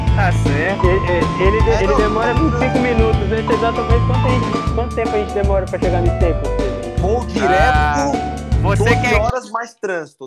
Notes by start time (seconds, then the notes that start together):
Already playing: A5
0.07 A1 A2 E3, kick, ride
0.31 A2 E3, ride
0.45 A2 E3 F#3 G3 C#4 E4, snare, ride
0.68 A2 E3 C#4 E4, muted upright bass stroke, ride
0.80 A2 B5
0.84 E1 E2 E3 C6, kick, ride
1.07 A2 E3 A5, ride
1.21 A2 E3 F#3 G3 C#4 E4 C6, snare, ride
1.41 E4 B5
1.45 A2 E3 C#4 C6, muted upright bass stroke, kick, ride
1.60 G1 G2 D3 G3 A5, kick, ride
1.83 G2 D3 D6, ride
1.95 G2 E3 G3 B3 C#6, snare, ride
1.99 F4 D6
2.22 G2 D3 B3 F4 A5, muted upright bass stroke, ride
2.36 D2 G2 D3 D6, kick, ride
2.60 G2 D3 D5 G5, ride
2.74 G2 E3 G3 B3 F4, snare, ride
2.98 G2 D3 B3 F4, muted upright bass stroke, kick, ride
3.13 D2 D3 A3, kick, ride
3.36 D3 A3, ride
3.47 D3 B5
3.52 A3 B3 C4 F#4 C6, snare, ride
3.75 D3 A3 C4 F#4 D6, muted upright bass stroke, ride
3.89 A1 A2 E3 C6, kick, snare, ride
4.13 A2 E3 A5, ride
4.24 B5
4.28 A2 E3 F#3 G3 C#4 E4 C6, snare
4.42 snare
4.52 A2 E3 C#4 E4 D6, muted upright bass stroke, snare
4.67 D2 D3, kick, closed hi-hat
4.91 closed hi-hat
5.01 D3 F5
5.05 A3 C4 F#4 F#5, snare, closed hi-hat
5.29 C4 F#4, muted upright bass stroke, closed hi-hat
5.44 B1 A2, kick, closed hi-hat
5.67 muted upright bass stroke, closed hi-hat
5.82 A1 D3 A3 C4 F#4 F#5, snare, closed hi-hat
6.06 C4 F#4 E5, kick, closed hi-hat
6.21 G1 G3 D5, kick, closed hi-hat
6.44 B4, closed hi-hat
6.59 G3 B3 F4 D5, snare, closed hi-hat
6.83 B3 F4, muted upright bass stroke, closed hi-hat
6.98 D2 F3, kick, closed hi-hat
7.22 closed hi-hat
7.36 C3, snare, closed hi-hat
7.60 muted upright bass stroke, kick, closed hi-hat
7.75 D2 D3, kick, closed hi-hat
7.99 closed hi-hat
8.09 D3 F5
8.14 A3 C4 F#4 F#5, snare, closed hi-hat
8.37 muted upright bass stroke, closed hi-hat
8.52 A1 A2, kick, snare, closed hi-hat
8.76 closed hi-hat
8.90 D3 A3 C4 F#4 F#5, snare, closed hi-hat
9.13 C4 F#4 E5, muted upright bass stroke, kick, closed hi-hat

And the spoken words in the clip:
Tá certo. Ele, ele, É, ele não, demora mas 25 minutos. Nesse exato momento, quanto, a gente, quanto tempo a gente demora pra chegar no Staples, Pedro? Vou direto, Ah, Você 12 quer, horas mais trânsito.